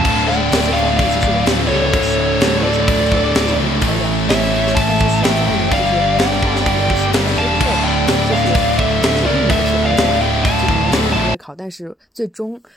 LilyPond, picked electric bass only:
\new Staff \with { instrumentName = "Picked electric bass" } { \clef bass \time 4/4 \key d \minor \tempo 4 = 127 d,,4 d,,4 d,,4 d,,8 cis,8 | d,,4 d,,4 d,,4 d,,8 cis,8 | a,,4 a,,4 a,,4 a,,8 fis,,8 | g,,4 g,,4 g,,4 g,,8 e,,8 |
d,,4 d,,4 d,,4 d,,8 cis,8 | d,,4 d,,4 d,,4 d,,8 bes,,8 | }